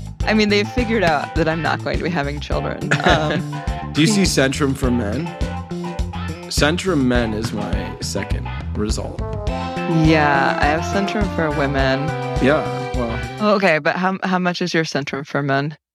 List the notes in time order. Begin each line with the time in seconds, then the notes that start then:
Already playing: G#1
0.06 muted clean electric guitar stroke, closed hi-hat
0.20 A1 C4 G4 A4, kick, closed hi-hat
0.36 muted clean electric guitar stroke, closed hi-hat
0.49 A2, muted clean electric guitar stroke, closed hi-hat
0.64 C4 G4 A4, closed hi-hat
0.78 A1 C4 G4 B4, kick, snare, closed hi-hat
0.93 muted clean electric guitar stroke, closed hi-hat
1.07 A2, muted clean electric guitar stroke, open hi-hat
1.21 C4 G4 B4, snare, closed hi-hat
1.36 A1, muted clean electric guitar stroke, kick, closed hi-hat
1.50 A1 C4 G4 A4, closed hi-hat
1.65 A2, muted clean electric guitar stroke, closed hi-hat
1.79 muted clean electric guitar stroke, closed hi-hat
1.94 G2, muted clean electric guitar stroke, kick, snare, closed hi-hat
2.08 muted clean electric guitar stroke
2.23 C2, open hi-hat
2.37 muted clean electric guitar stroke, closed hi-hat
2.52 D2 C4 F4 A4, kick, closed hi-hat
2.67 muted clean electric guitar stroke
2.81 D3, muted clean electric guitar stroke, closed hi-hat
2.96 C4 F4 A4, closed hi-hat
3.09 D2 C4 F4 B4, kick, snare, closed hi-hat
3.25 muted clean electric guitar stroke, closed hi-hat
3.39 D3, muted clean electric guitar stroke, open hi-hat
3.53 C4 F4 B4, snare, closed hi-hat
3.67 D2 C4 F4 A4, kick, closed hi-hat
3.82 D2, muted clean electric guitar stroke
3.95 D3, muted clean electric guitar stroke, closed hi-hat
4.10 C4 F4 A4, closed hi-hat
4.25 D2, muted clean electric guitar stroke, kick, snare, closed hi-hat
4.39 muted clean electric guitar stroke, closed hi-hat
4.55 E2, open hi-hat
4.68 muted clean electric guitar stroke, closed hi-hat
4.83 F2 C4 D4 A4, kick, closed hi-hat
4.97 muted clean electric guitar stroke
5.12 F3, muted clean electric guitar stroke, closed hi-hat
5.26 C4 D4 A4, closed hi-hat
5.40 F2 C4 D4 B4, kick, snare, closed hi-hat
5.56 muted clean electric guitar stroke, closed hi-hat
5.70 F3, muted clean electric guitar stroke, open hi-hat
5.84 C4 D4 B4, snare, closed hi-hat
5.99 F2, muted clean electric guitar stroke, kick, closed hi-hat
6.13 F2 C4 D4 A4, closed hi-hat
6.28 F3, muted clean electric guitar stroke, closed hi-hat
6.43 muted clean electric guitar stroke, closed hi-hat
6.57 F2, muted clean electric guitar stroke, kick, snare, closed hi-hat
6.72 muted clean electric guitar stroke
6.87 D2, open hi-hat
7.00 muted clean electric guitar stroke, closed hi-hat
7.14 E1 B3 D4 G#4, kick, snare
7.29 muted clean electric guitar stroke
7.43 E2, muted clean electric guitar stroke, snare
7.58 B3 D4 G#4, snare
7.73 E1 B3 D4 B4, kick, high tom
7.88 muted clean electric guitar stroke
8.02 E2, muted clean electric guitar stroke, high tom
8.17 B3 D4 B4, mid tom
8.31 B1, muted clean electric guitar stroke, kick, mid tom
8.45 B3 D4 G#4
8.60 E2, mid tom
8.75 muted clean electric guitar stroke, mid tom
8.89 F1, muted clean electric guitar stroke, kick, mid tom
9.04 muted clean electric guitar stroke
9.18 G#1 A3, floor tom
9.33 G#3, muted clean electric guitar stroke, floor tom
9.47 F2 C4 E4 A4 E5, kick, crash
9.61 A3 C4 F4 C5
9.76 F3 C4 E4 A4, closed hi-hat
9.90 F3 A3 C4 E4 A4, closed hi-hat
10.04 F2 A3 C4 E4 F4 C5, muted clean electric guitar stroke, kick, snare, closed hi-hat
10.19 A3 C4 F4 C5, muted clean electric guitar stroke, closed hi-hat
10.34 F3, open hi-hat
10.48 F3 A3 E4 A4, muted clean electric guitar stroke, closed hi-hat
10.63 F2 G3 E4 F4 G4, muted clean electric guitar stroke, kick, closed hi-hat
10.77 F2 C4 E4 A4, closed hi-hat
10.92 F3 A3 E4 F4 A4 F5, muted clean electric guitar stroke, closed hi-hat
11.07 muted clean electric guitar stroke, closed hi-hat
11.21 F2 D4, muted clean electric guitar stroke, kick, snare, closed hi-hat
11.36 muted clean electric guitar stroke, closed hi-hat
11.49 C2 B3 E4 G4 G5, open hi-hat
11.65 C4, muted clean electric guitar stroke, closed hi-hat
11.79 B3 E4 G4, kick, closed hi-hat
12.08 C3 B3 E4 G4, closed hi-hat
12.22 B3 E4 G4, closed hi-hat
12.36 C2, kick, snare, closed hi-hat
12.51 muted clean electric guitar stroke, closed hi-hat
12.65 C3, open hi-hat
12.79 muted clean electric guitar stroke, snare, closed hi-hat
12.94 C2, muted clean electric guitar stroke, kick, closed hi-hat
13.08 C2 B3 E4 G4
13.23 C3, muted clean electric guitar stroke, closed hi-hat
13.38 muted clean electric guitar stroke, closed hi-hat